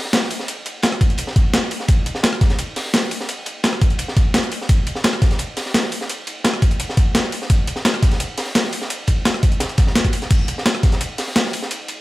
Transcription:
0.05 snare soft
0.13 snare loud
0.13 closed hi-hat loud
0.13 ride loud
0.13 ride medium
0.22 snare soft
0.30 open hi-hat medium
0.30 ride medium
0.39 snare medium
0.48 closed hi-hat loud
0.48 ride medium
0.66 closed hi-hat medium
0.66 ride medium
0.82 snare loud
0.82 closed hi-hat medium
0.82 ride medium
0.92 cross-stick medium
1.01 kick loud
1.01 closed hi-hat medium
1.01 ride medium
1.10 closed hi-hat soft
1.18 closed hi-hat loud
1.18 ride medium
1.27 snare soft
1.36 kick loud
1.36 closed hi-hat medium
1.36 ride medium
1.54 snare loud
1.54 closed hi-hat loud
1.54 ride medium
1.63 snare soft
1.71 open hi-hat medium
1.71 ride medium
1.80 snare soft
1.88 kick loud
1.88 closed hi-hat medium
1.88 ride medium
2.06 closed hi-hat medium
2.06 ride medium
2.15 snare medium
2.23 snare loud
2.23 closed hi-hat medium
2.23 ride medium
2.23 ride loud
2.32 cross-stick medium
2.32 ride soft
2.41 kick loud
2.41 snare soft
2.41 closed hi-hat medium
2.41 ride medium
2.50 snare soft
2.50 closed hi-hat soft
2.59 closed hi-hat medium
2.59 ride loud
2.59 ride medium
2.76 snare medium
2.76 closed hi-hat medium
2.76 open hi-hat medium
2.76 ride medium
2.85 snare soft
2.94 snare loud
2.94 closed hi-hat medium
2.94 ride medium
2.94 ride loud
3.03 snare soft
3.11 open hi-hat medium
3.11 ride medium
3.21 snare medium
3.29 closed hi-hat medium
3.29 ride loud
3.29 ride medium
3.46 closed hi-hat medium
3.46 ride medium
3.64 snare loud
3.64 closed hi-hat medium
3.64 ride medium
3.73 cross-stick medium
3.81 kick loud
3.81 closed hi-hat medium
3.81 ride medium
3.90 closed hi-hat soft
3.99 closed hi-hat medium
3.99 ride medium
4.08 snare medium
4.17 kick loud
4.17 closed hi-hat medium
4.17 ride medium
4.34 snare loud
4.34 closed hi-hat medium
4.34 ride medium
4.43 snare soft
4.43 closed hi-hat soft
4.52 open hi-hat medium
4.52 ride soft
4.52 ride medium
4.61 snare soft
4.69 kick loud
4.69 closed hi-hat loud
4.69 ride medium
4.87 closed hi-hat medium
4.87 ride medium
4.95 snare medium
5.04 snare loud
5.04 closed hi-hat medium
5.04 ride medium
5.13 cross-stick medium
5.13 ride soft
5.22 kick loud
5.22 snare soft
5.22 closed hi-hat medium
5.22 ride medium
5.31 snare soft
5.31 closed hi-hat soft
5.39 closed hi-hat medium
5.39 ride medium
5.57 snare medium
5.57 closed hi-hat medium
5.57 open hi-hat medium
5.57 ride medium
5.66 snare soft
5.74 snare loud
5.74 closed hi-hat medium
5.74 ride medium
5.83 snare soft
5.92 open hi-hat medium
5.92 ride medium
6.01 snare medium
6.10 closed hi-hat medium
6.10 ride medium
6.27 closed hi-hat medium
6.27 ride medium
6.44 snare loud
6.44 closed hi-hat medium
6.44 ride medium
6.44 ride loud
6.54 cross-stick medium
6.62 kick loud
6.62 closed hi-hat medium
6.62 ride medium
6.71 closed hi-hat soft
6.80 closed hi-hat medium
6.80 ride medium
6.89 snare medium
6.97 kick loud
6.97 closed hi-hat medium
6.97 ride medium
7.15 snare loud
7.15 closed hi-hat medium
7.15 ride medium
7.24 snare soft
7.32 open hi-hat medium
7.32 ride medium
7.42 snare soft
7.50 kick loud
7.50 closed hi-hat medium
7.50 ride medium
7.67 closed hi-hat medium
7.67 ride medium
7.76 snare medium
7.85 snare loud
7.85 closed hi-hat medium
7.85 ride medium
7.85 ride loud
7.94 cross-stick medium
7.94 ride soft
8.03 kick loud
8.03 snare soft
8.03 closed hi-hat medium
8.03 ride medium
8.12 snare soft
8.12 closed hi-hat soft
8.20 closed hi-hat loud
8.20 ride loud
8.20 ride medium
8.38 snare medium
8.38 closed hi-hat medium
8.38 open hi-hat medium
8.38 ride medium
8.46 snare soft
8.55 snare loud
8.55 closed hi-hat medium
8.55 ride medium
8.64 snare medium
8.73 open hi-hat medium
8.73 ride medium
8.82 snare medium
8.90 closed hi-hat loud
8.90 ride loud
8.90 ride medium
9.07 kick medium
9.07 closed hi-hat medium
9.07 ride medium
9.25 snare loud
9.25 closed hi-hat loud
9.25 ride medium
9.34 cross-stick medium
9.43 kick loud
9.43 closed hi-hat medium
9.43 ride medium
9.52 closed hi-hat soft
9.60 snare loud
9.60 closed hi-hat loud
9.60 ride medium
9.69 closed hi-hat soft
9.69 ride soft
9.77 kick loud
9.77 snare soft
9.77 closed hi-hat medium
9.77 ride medium
9.87 snare soft
9.95 snare loud
9.95 closed hi-hat loud
9.95 ride medium
10.04 kick medium
10.04 cross-stick soft
10.04 closed hi-hat soft
10.13 open hi-hat medium
10.13 ride medium
10.22 snare soft
10.22 closed hi-hat soft
10.31 kick loud
10.31 closed hi-hat loud
10.31 crash medium
10.31 ride medium
10.31 ride loud
10.48 closed hi-hat medium
10.48 ride medium
10.58 snare medium
10.66 snare loud
10.66 closed hi-hat medium
10.66 ride medium
10.66 ride loud
10.74 cross-stick medium
10.74 ride soft
10.83 kick loud
10.83 snare soft
10.83 closed hi-hat medium
10.83 ride medium
10.92 snare soft
10.92 closed hi-hat soft
11.01 closed hi-hat loud
11.01 ride medium
11.18 snare medium
11.18 closed hi-hat medium
11.18 open hi-hat medium
11.18 ride medium
11.28 snare soft
11.36 snare loud
11.36 closed hi-hat medium
11.36 ride medium
11.46 snare soft
11.53 open hi-hat medium
11.53 ride medium
11.62 snare medium
11.71 closed hi-hat medium
11.71 ride medium
11.71 ride loud
11.88 closed hi-hat medium
11.88 ride medium

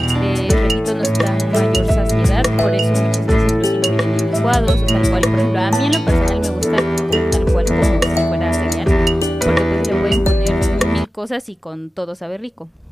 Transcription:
0.00 0.50 E2 medium
0.00 0.45 B2 medium
0.00 1.19 E3 medium
0.00 0.88 G3 medium
0.00 0.14 D4 medium
0.00 2.24 E4 medium
0.00 0.11 G5 loud
0.00 claves soft
0.08 claves medium
0.08 shaker medium
0.15 0.58 D4 medium
0.36 shaker soft
0.49 0.65 A2 loud
0.49 1.88 A2 medium
0.49 1.05 A4 medium
0.49 kick loud
0.49 closed hi-hat medium
0.49 shaker soft
0.70 closed hi-hat soft
0.70 claves medium
0.85 2.93 C#4 medium
0.85 shaker medium
1.03 1.50 A2 medium
1.03 1.55 C#5 loud
1.03 closed hi-hat medium
1.03 shaker soft
1.15 closed hi-hat soft
1.19 2.59 E3 medium
1.19 cross-stick medium
1.19 shaker soft
1.27 closed hi-hat soft
1.40 closed hi-hat soft
1.53 1.70 A2 medium
1.53 4.33 G3 medium
1.53 1.88 A4 medium
1.53 1.87 E5 loud
1.53 shaker medium
1.74 kick medium
1.74 closed hi-hat medium
1.74 claves medium
1.74 shaker soft
1.88 3.28 A2 medium
1.88 2.61 E5 loud
1.88 kick loud
1.88 shaker soft
2.09 2.36 A2 medium
2.09 closed hi-hat soft
2.24 5.03 E4 medium
2.24 kick loud
2.24 shaker medium
2.44 2.56 A2 loud
2.44 cross-stick medium
2.44 closed hi-hat medium
2.44 shaker soft
2.58 3.99 E3 medium
2.58 3.09 B4 loud
2.58 2.92 E5 loud
2.58 shaker soft
2.79 3.24 A2 medium
2.79 claves medium
2.94 3.63 C#4 medium
2.94 shaker medium
3.14 closed hi-hat medium
3.14 shaker soft
3.28 3.44 A2 loud
3.28 4.67 A2 medium
3.28 3.85 A4 loud
3.28 kick loud
3.28 shaker soft
3.49 closed hi-hat soft
3.64 5.73 C#4 medium
3.64 3.97 G4 medium
3.64 shaker medium
3.82 4.29 A2 medium
3.82 4.29 C#5 medium
3.82 closed hi-hat medium
3.82 claves medium
3.82 shaker soft
3.99 5.38 E3 medium
3.99 cross-stick medium
3.99 shaker soft
4.19 closed hi-hat soft
4.33 4.49 A2 medium
4.33 7.12 G3 medium
4.33 4.69 E5 medium
4.33 shaker medium
4.53 kick medium
4.53 closed hi-hat medium
4.53 shaker soft
4.67 6.08 A2 medium
4.67 5.34 C#5 loud
4.67 4.90 C#5 medium
4.67 kick loud
4.67 shaker soft
4.88 5.15 A2 medium
4.88 closed hi-hat soft
4.88 claves medium
5.03 6.45 E4 medium
5.03 kick medium
5.03 shaker medium
5.23 5.35 A2 loud
5.23 cross-stick medium
5.23 closed hi-hat medium
5.23 shaker soft
5.37 6.45 E3 medium
5.37 5.88 C#5 loud
5.37 shaker soft
5.58 6.03 A2 medium
5.73 5.92 B3 medium
5.73 6.06 A5 medium
5.73 shaker medium
5.92 6.16 C#4 medium
5.92 closed hi-hat medium
5.92 claves medium
5.92 shaker soft
6.07 7.46 E2 loud
6.07 6.24 E2 loud
6.07 6.58 B4 medium
6.07 kick loud
6.07 shaker soft
6.28 closed hi-hat soft
6.42 8.51 D4 medium
6.42 shaker medium
6.61 7.08 E2 medium
6.61 6.76 A4 medium
6.61 closed hi-hat medium
6.61 shaker soft
6.76 8.17 E3 medium
6.76 7.49 G4 loud
6.76 cross-stick medium
6.76 shaker soft
6.98 closed hi-hat soft
7.12 7.28 E2 medium
7.12 9.91 G3 medium
7.12 7.46 A4 medium
7.12 claves medium
7.32 kick medium
7.32 closed hi-hat medium
7.32 shaker medium
7.47 8.86 E2 medium
7.47 7.83 B4 medium
7.47 kick loud
7.47 shaker soft
7.67 7.94 E2 medium
7.67 closed hi-hat soft
7.82 10.61 E4 medium
7.82 8.48 D5 medium
7.82 kick loud
7.82 shaker medium
8.02 8.14 E2 loud
8.02 cross-stick medium
8.02 closed hi-hat medium
8.02 claves medium
8.02 shaker soft
8.17 9.56 E3 medium
8.17 8.50 E5 loud
8.17 shaker soft
8.37 8.82 E2 medium
8.52 9.21 D4 medium
8.52 shaker medium
8.72 closed hi-hat medium
8.72 shaker soft
8.86 9.02 E2 medium
8.86 10.25 E2 medium
8.86 9.43 G4 loud
8.86 kick loud
8.86 shaker soft
9.07 closed hi-hat soft
9.07 claves medium
9.22 11.04 D4 medium
9.22 9.55 G4 medium
9.22 shaker medium
9.41 9.87 E2 medium
9.41 9.93 B4 loud
9.41 closed hi-hat medium
9.41 shaker soft
9.57 10.96 E3 medium
9.57 cross-stick medium
9.57 shaker soft
9.85 closed hi-hat soft
9.91 10.07 E2 medium
9.91 11.04 G3 medium
9.91 10.92 G4 medium
10.11 kick medium
10.11 claves medium
10.11 shaker soft
10.26 11.04 E2 medium
10.26 10.48 D5 medium
10.26 kick loud
10.26 shaker soft
10.46 10.73 E2 medium
10.46 closed hi-hat soft
10.61 11.04 E4 medium
10.61 kick medium
10.61 shaker medium
10.81 10.93 E2 loud
10.81 cross-stick medium
10.81 closed hi-hat medium
10.96 11.04 E3 medium
10.96 shaker soft

